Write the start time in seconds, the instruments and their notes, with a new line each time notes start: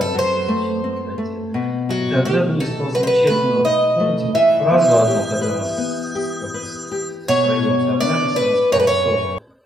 Already playing: nylon-string guitar F#2 C4
0.01 twelve-string acoustic guitar A4
0.15 nylon-string guitar F#3, twelve-string acoustic guitar C5
0.48 nylon-string guitar A3
0.84 nylon-string guitar C4
1.18 nylon-string guitar A3
1.54 nylon-string guitar B2
1.89 nylon-string guitar F#3, twelve-string acoustic guitar F#4
2.25 nylon-string guitar A3, twelve-string acoustic guitar G4
2.60 nylon-string guitar D#4, twelve-string acoustic guitar A4
2.95 nylon-string guitar F#3, twelve-string acoustic guitar B4
3.03 twelve-string acoustic guitar C5
3.07 twelve-string acoustic guitar B4
3.27 nylon-string guitar A3, twelve-string acoustic guitar B4
3.65 nylon-string guitar D#4, twelve-string acoustic guitar D#5
4.00 nylon-string guitar A3
4.35 nylon-string guitar E3, twelve-string acoustic guitar E5
4.71 nylon-string guitar B3
5.08 nylon-string guitar G4
5.42 nylon-string guitar B4
5.78 nylon-string guitar B3
6.15 nylon-string guitar G4
6.54 nylon-string guitar B4
6.92 nylon-string guitar G4
7.28 nylon-string guitar B2, twelve-string acoustic guitar C#5
8.01 nylon-string guitar B3 D4, twelve-string acoustic guitar D5
8.36 twelve-string acoustic guitar B4
8.72 nylon-string guitar F#2, twelve-string acoustic guitar C#5
8.80 twelve-string acoustic guitar B4
8.87 twelve-string acoustic guitar C#5